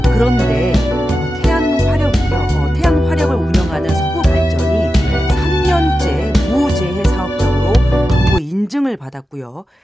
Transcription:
<<
  \new Staff \with { instrumentName = "Violin section" } { \time 4/4 \key b \minor \tempo 4 = 86 fis''8 e''8 d''8 fis''8 e''8. d''16 fis''8. r16 | r4. g''8 e''8 e''8 fis''8 a''8 | g''8 fis''16 e''16 d''4 d''4. a''8 | }
  \new Staff \with { instrumentName = "Upright piano" } { \time 4/4 \key b \minor <b d' fis' b'>8 <b d' fis' cis''>8. <b d' fis' a'>8. <b d' fis' a'>8 <b d' fis' b'>8. <b d' fis' b'>8. | <b e' g' b'>8 <b e' g' b'>8. <b e' g' d''>8. <b e' g' cis''>8 <b e' g' b'>8. <b e' g' b'>16 <b d' fis' b'>8~ | <b d' fis' b'>16 r16 <b d' fis' cis''>8. <b d' fis' d''>8. <b d' fis' b'>8 <b d' fis' a'>8. <b d' fis' d''>8. | }
  \new Staff \with { instrumentName = "Upright piano" } { \clef bass \time 4/4 \key b \minor b,4. r2 r8 | e4. r2 d8~ | d4 r2. | }
  \new Staff \with { instrumentName = "Fingered electric bass" } { \clef bass \time 4/4 \key b \minor b,,2~ b,,8 fis,,8 fis,,8 d,8 | e,2 e,4 cis,8 d,8 | d,2~ d,8 fis,,8 b,,8 b,,8 | }
  \new DrumStaff \with { instrumentName = "Drums" } \drummode { \time 4/4 <hh bd>8 hh8 <hh bd sn>8 <hh tomfh>8 <hh bd>8 hh8 <hh bd sn>8 hh8 | <hh bd>8 hh8 <hh bd sn>8 <hh tomfh>8 <hh bd>8 hh8 <hh bd sn>8 <hh bd>8 | hh8 hh8 <hh bd sn>8 <hh tomfh>8 <hh bd>8 hh8 <bd tommh>8 toml16 tomfh16 | }
>>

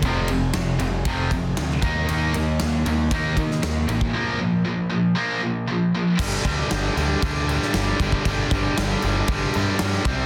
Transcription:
<<
  \new Staff \with { instrumentName = "Distorted electric guitar" } { \clef bass \time 4/4 \key g \minor \tempo 4 = 117 <f, c f>8 <f, c>8 <f, c>8 <f, c>8 <f, c f>8 <f, c>8 <f, c>8 <ees bes ees'>8 | <ees bes ees'>8 <ees bes>8 <ees bes>8 <ees bes>8 <ees bes ees'>8 <ees bes>8 <ees bes>8 <ees bes>8 | <bes, f bes>8 <bes, f>8 <bes, f>8 <bes, f>8 <bes, f bes>8 <bes, f>8 <bes, f>8 <bes, f>8 | <g, d g>8 <g, d g>8 <g, d g>8 <g, d g>8 <g, d g>8 <g, d g>8 <g, d g>8 <g, d g>8 |
<g, d g>8 <g, d g>8 <g, d g>8 <g, d g>8 <g, d g>8 <g, d g>8 <g, d g>8 <c g c'>8 | }
  \new Staff \with { instrumentName = "Picked electric bass" } { \clef bass \time 4/4 \key g \minor f,,4 f,,8 f,,8 f,,8 f,,8 d,8 ees,8 | ees,8 ees,8 ees,8 ees,8 ees,8 ees8 ees,8 a,,8 | r1 | g,,8 d,8 g,,8 d,8 d,4 g,,8 g,,8 |
g,,8 g,,8 g,,8 g,,8 g,,8 g,8 g,8 c,8 | }
  \new DrumStaff \with { instrumentName = "Drums" } \drummode { \time 4/4 <bd cymr>8 cymr8 <cymr sn>8 cymr8 <bd cymr>8 <bd cymr>8 <cymr sn>16 sn16 <bd cymr>8 | cymr8 cymr8 <cymr sn>8 cymr8 <bd cymr>8 <bd cymr>16 sn16 <cymr sn>8 cymr16 bd16 | r4 r4 r4 r4 | <cymc bd>8 <cymc bd>8 <cymc sn>8 cymc8 <cymc bd>8 cymc16 sn16 <cymc sn>8 <cymc bd>16 bd16 |
<cymc bd>8 <cymc bd>8 <cymc sn>8 cymc8 <cymc bd>8 cymc8 <cymc sn>16 sn16 <cymc bd>8 | }
>>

